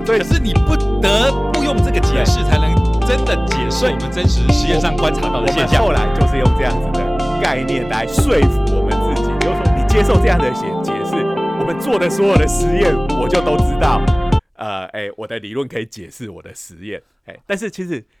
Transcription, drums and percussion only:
0.07 closed hi-hat
0.31 kick, closed hi-hat
0.56 kick, closed hi-hat
0.80 closed hi-hat
1.04 closed hi-hat
1.29 closed hi-hat
1.54 finger snap, closed hi-hat
1.78 kick, closed hi-hat
2.03 closed hi-hat
2.28 kick, closed hi-hat
2.52 kick, closed hi-hat
2.77 kick, closed hi-hat
2.85 closed hi-hat
2.93 closed hi-hat
3.02 closed hi-hat
3.10 closed hi-hat
3.18 closed hi-hat
3.26 closed hi-hat
3.51 finger snap, closed hi-hat
3.75 closed hi-hat
4.00 closed hi-hat
4.24 kick, closed hi-hat
4.37 closed hi-hat
4.49 kick, closed hi-hat, crash
4.74 closed hi-hat
4.98 closed hi-hat
5.23 closed hi-hat
5.47 finger snap, closed hi-hat
5.72 kick, closed hi-hat
5.97 closed hi-hat
6.21 kick, closed hi-hat
6.46 kick, closed hi-hat
6.70 closed hi-hat
6.95 closed hi-hat
7.20 open hi-hat
7.44 finger snap, closed hi-hat
7.68 closed hi-hat
7.93 closed hi-hat
8.18 kick, cross-stick, closed hi-hat
8.42 kick, closed hi-hat
8.67 closed hi-hat
8.91 closed hi-hat
9.16 closed hi-hat
9.41 finger snap, closed hi-hat
9.65 kick, closed hi-hat
9.90 closed hi-hat
10.14 kick, closed hi-hat
12.36 kick, closed hi-hat
12.60 closed hi-hat
12.85 closed hi-hat
13.10 closed hi-hat
13.34 finger snap, closed hi-hat
13.58 kick, closed hi-hat
13.84 closed hi-hat
14.08 kick, closed hi-hat
14.32 kick, closed hi-hat

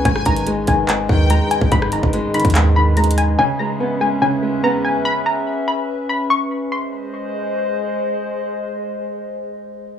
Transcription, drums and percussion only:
0.05 kick, closed hi-hat
0.16 cross-stick
0.25 kick, closed hi-hat, open hi-hat
0.36 closed hi-hat
0.47 closed hi-hat
0.67 kick, closed hi-hat
0.88 clap, closed hi-hat
1.09 kick
1.30 closed hi-hat
1.51 closed hi-hat
1.61 kick
1.72 kick, closed hi-hat
1.82 cross-stick
1.92 closed hi-hat
2.03 kick
2.13 closed hi-hat
2.34 closed hi-hat
2.40 closed hi-hat
2.45 kick, closed hi-hat
2.50 closed hi-hat
2.55 clap, closed hi-hat
2.97 closed hi-hat
3.04 closed hi-hat
3.11 closed hi-hat
3.18 closed hi-hat

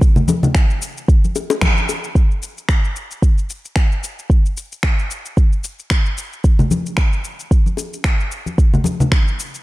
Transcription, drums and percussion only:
0.01 kick, shaker
0.16 low conga, shaker
0.28 high bongo, high conga, shaker
0.43 low conga, shaker
0.55 finger snap, kick, shaker
0.70 shaker
0.82 shaker
0.97 shaker
1.08 kick, shaker
1.24 high conga, shaker
1.36 high bongo, shaker
1.50 high bongo, shaker
1.61 finger snap, kick, high conga, shaker
1.77 shaker
1.89 high bongo, shaker
2.04 shaker
2.15 kick, shaker
2.31 shaker
2.43 shaker
2.58 shaker
2.69 finger snap, kick, shaker
2.85 shaker
2.96 shaker
3.11 shaker
3.22 kick, shaker
3.38 shaker
3.50 shaker
3.65 shaker
3.76 finger snap, kick, shaker
3.92 shaker
4.04 shaker
4.19 shaker
4.30 kick, shaker
4.46 shaker
4.57 shaker
4.72 shaker
4.83 finger snap, kick, shaker
4.99 shaker
5.11 shaker
5.26 shaker
5.37 kick, shaker
5.53 shaker
5.64 shaker
5.79 shaker
5.90 finger snap, kick, shaker
6.06 shaker
6.18 shaker
6.33 shaker
6.44 kick, shaker
6.59 low conga, shaker
6.71 high conga, shaker
6.86 shaker
6.97 finger snap, kick, shaker
7.13 shaker
7.24 shaker
7.40 shaker
7.51 kick, shaker
7.66 high conga, shaker
7.77 high bongo, shaker
7.93 shaker
8.04 finger snap, kick, shaker
8.20 shaker
8.32 shaker
8.46 high conga, shaker
8.58 kick, shaker
8.74 low conga, shaker
8.84 high bongo, high conga, shaker
9.00 low conga, shaker
9.12 finger snap, kick, shaker
9.28 shaker
9.40 shaker
9.55 shaker

